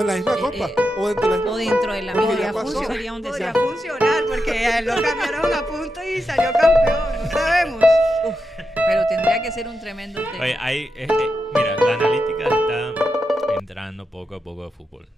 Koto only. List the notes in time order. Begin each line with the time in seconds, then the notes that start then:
Already playing: A4
0.27 D5
0.78 B4
1.22 A4
1.52 F4
1.68 B4
2.15 A4
3.55 B4
4.00 A4
4.96 B4
5.43 D5
6.40 F5
6.62 E5
6.87 D5
7.33 D5
7.81 E5
8.40 D5
8.76 E5
9.18 A5
9.24 F5
10.17 B4
11.09 A4
11.56 D5
11.78 B4
12.00 A4
12.50 A4
12.96 D5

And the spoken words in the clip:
en la misma Eh, copa. eh, o dentro de la misma o copa. dentro de la misma copa. un Podría funcionar porque lo cambiaron a punto y salió campeón, no sabemos. Pero tendría que ser un tremendo técnico. Oye, hay, eh, mira, la analítica está entrando poco a poco a fútbol.